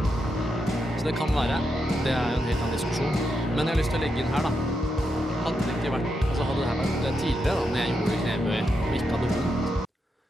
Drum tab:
HH |o---o---o---o---|o---o---o---o---|o---o---o---o---|o---o---o---o---|
SD |----o-------o---|----o-------o---|----o-------o---|----o-------o---|
BD |o-------o------o|o-------o------o|o-------o------o|o-------o------o|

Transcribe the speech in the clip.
da. Så det kan være. Det er jo en helt annen diskusjon. Men jeg har lyst til å legge inn her, da. Hadde det ikke vært, altså hadde det her vært eh, tidligere, da når jeg gjorde knebøy og ikke hadde vondt,